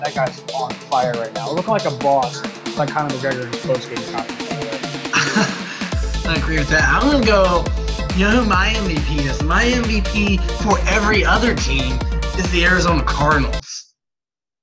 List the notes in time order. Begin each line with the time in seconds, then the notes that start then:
Already playing: C3 E3 A3 E4 A4, riser
0.05 C5 E5, open hi-hat, tambourine
0.16 A4, closed hi-hat, mid tom, tambourine
0.27 A4, kick, snare, closed hi-hat, tambourine
0.38 A4, closed hi-hat
0.48 B4 D5, open hi-hat, tambourine
0.59 A4, closed hi-hat, tambourine
0.70 C5 E5, kick, snare, closed hi-hat, tambourine
0.81 A4, closed hi-hat
0.92 A4, open hi-hat, tambourine
1.03 C5 E5, closed hi-hat, mid tom, tambourine
1.14 A4, kick, snare, closed hi-hat
1.25 A4, closed hi-hat
1.35 C5 E5, kick, open hi-hat, mid tom, tambourine
1.46 A4, closed hi-hat, tambourine
1.57 A4, kick, snare, closed hi-hat, tambourine
1.68 A4, closed hi-hat, mid tom
1.79 C5 E5, open hi-hat, tambourine
1.90 A4, closed hi-hat, tambourine
2.01 A4, kick, snare, open hi-hat, tambourine
2.12 A4, closed hi-hat
2.23 B4 D5, open hi-hat, mid tom, tambourine
2.33 A4, closed hi-hat, tambourine
2.44 D3 F3 A#3 F4 A#4 D5, kick, snare, closed hi-hat
2.55 F4, closed hi-hat
2.66 F4, snare, open hi-hat, tambourine
2.77 A#4 D5, closed hi-hat, mid tom, tambourine
2.88 F4, kick, snare, closed hi-hat, tambourine
2.99 F4, closed hi-hat
3.10 A#4 D5, snare, open hi-hat, tambourine
3.20 F4, closed hi-hat, tambourine
3.31 F4, kick, snare, closed hi-hat, tambourine
3.42 F4, closed hi-hat
3.53 A#4 D5, snare, open hi-hat, tambourine
3.64 F4, closed hi-hat, mid tom, tambourine
3.75 F4, kick, snare, closed hi-hat, tambourine
3.86 F4, closed hi-hat
3.96 A4 C5, snare, open hi-hat, tambourine
4.07 F4, closed hi-hat, tambourine
4.18 D5 F5, kick, snare, closed hi-hat
4.29 A#4, snare, closed hi-hat
4.40 A#4, snare, open hi-hat, tambourine
4.51 D5 F5, snare, closed hi-hat, mid tom, tambourine
4.62 A#4, kick, snare, closed hi-hat, tambourine
4.72 A#4, snare, closed hi-hat
4.83 D5 F5, kick, snare, open hi-hat, mid tom, tambourine
4.94 A#4, snare, closed hi-hat, tambourine
5.05 A#4, kick, snare, closed hi-hat, tambourine
5.16 A#4, snare, closed hi-hat, mid tom
5.27 A#4 D5, snare, open hi-hat, tambourine
5.38 A#4, snare, tambourine
5.49 snare
5.59 snare
5.81 snare
5.92 C3 E3 A3 E4 A4 C5 E5, kick, closed hi-hat, crash, tambourine
6.03 A1 A4, closed hi-hat
6.14 A1 A4, open hi-hat, tambourine
6.25 A1 C5 E5, closed hi-hat, mid tom, tambourine
6.36 A4, kick, snare, closed hi-hat
6.46 A1 A4, closed hi-hat
6.57 A1 C5 E5, open hi-hat, tambourine
6.68 A1 A4, closed hi-hat, tambourine
6.79 A4, kick, closed hi-hat, tambourine
6.90 A1 A4, closed hi-hat
7.01 A1 C5 E5, open hi-hat, tambourine
7.12 A1 A4, closed hi-hat, mid tom, tambourine
7.22 A4, kick, snare, closed hi-hat
7.33 A1 A4, closed hi-hat
7.44 A1 B4 D5, open hi-hat, tambourine
7.55 A1 A4, closed hi-hat, tambourine
7.66 C5 E5, kick, closed hi-hat, tambourine
7.77 A1 A4, closed hi-hat
7.88 A1 A4, open hi-hat, tambourine
7.99 A1 C5 E5, closed hi-hat, mid tom, tambourine
8.10 A4, kick, snare, closed hi-hat, tambourine
8.20 A1 A4, closed hi-hat
8.31 A1 C5 E5, kick, open hi-hat, mid tom, tambourine
8.42 A1 A4, closed hi-hat, tambourine
8.53 A4, kick, closed hi-hat, tambourine
8.64 A1 A4, closed hi-hat, mid tom
8.75 A1 C5 E5, open hi-hat, tambourine
8.86 A1 A4, closed hi-hat, tambourine
8.96 A4, kick, snare, open hi-hat, tambourine
9.07 A1 A4, closed hi-hat
9.18 A1 B4 D5, open hi-hat, mid tom, tambourine
9.29 A1 A4, closed hi-hat, tambourine
9.40 D3 F3 A#3 F4 A#4 D5, kick, closed hi-hat, tambourine
9.51 A#1 F4, closed hi-hat
9.62 A#1 F4, open hi-hat, tambourine
9.73 A#1 A#4 D5, closed hi-hat, mid tom, tambourine
9.83 F4, kick, snare, closed hi-hat, tambourine
9.94 A#1 F4, closed hi-hat
10.05 A#1 A#4 D5, open hi-hat, tambourine
10.16 A#1 F4, closed hi-hat, tambourine
10.27 F4, kick, closed hi-hat, tambourine
10.38 A#1 F4, closed hi-hat
10.49 A#1 A#4 D5, open hi-hat, tambourine
10.59 A#1 F4, closed hi-hat, mid tom, tambourine
10.70 F4, kick, snare, closed hi-hat, tambourine
10.81 A#1 F4, closed hi-hat
10.92 A#1 A4 C5, open hi-hat, tambourine
11.03 A#1 F4, closed hi-hat, tambourine
11.14 D5 F5, kick, closed hi-hat, tambourine
11.25 A#1 A#4, closed hi-hat
11.36 A#1 A#4, open hi-hat, tambourine
11.46 A#1 D5 F5, closed hi-hat, mid tom, tambourine
11.57 A#4, kick, snare, closed hi-hat, tambourine
11.68 A#1 A#4, closed hi-hat
11.79 A#1 D5 F5, kick, open hi-hat, mid tom, tambourine
11.90 A#1 A#4, closed hi-hat, tambourine
12.01 A#4, kick, closed hi-hat, tambourine
12.12 A#1 A#4, closed hi-hat, mid tom
12.22 A#1 A#4 D5, open hi-hat, tambourine
12.33 A#1 A#4, closed hi-hat, tambourine
12.44 A#4, kick, snare, open hi-hat
12.55 A#1 A#4, closed hi-hat
12.66 A#1 A4 C5, open hi-hat, mid tom, tambourine
12.77 A#1 A#4, closed hi-hat, tambourine
12.88 C3 E3 A3 E4 A4 C5 E5, kick, closed hi-hat, tambourine
12.99 A1 A4, closed hi-hat
13.09 A1 A4, open hi-hat, tambourine
13.20 A1 C5 E5, closed hi-hat, mid tom, tambourine
13.31 A4, kick, snare, closed hi-hat, tambourine
13.42 A1 A4, closed hi-hat
13.53 A1 C5 E5, open hi-hat, tambourine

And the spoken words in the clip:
That guy's on fire right now. Looking like a boss, like Conor McGregor in his post game conference, by the way. I agree with that. I'm going to go. You know who my MVP is? My MVP for every other team is the Arizona Cardinals.